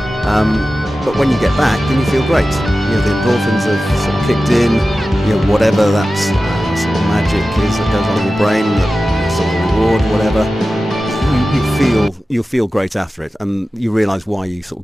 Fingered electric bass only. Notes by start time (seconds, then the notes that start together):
0.24 D2
0.55 D2
0.87 D2
1.15 A1
1.47 G1
1.79 D2
2.68 G2
3.90 G1
4.20 D2
5.13 G2
6.35 A1
6.66 E2
7.56 A2
8.78 A1
9.08 E2
9.99 A2
11.22 G1
11.53 D2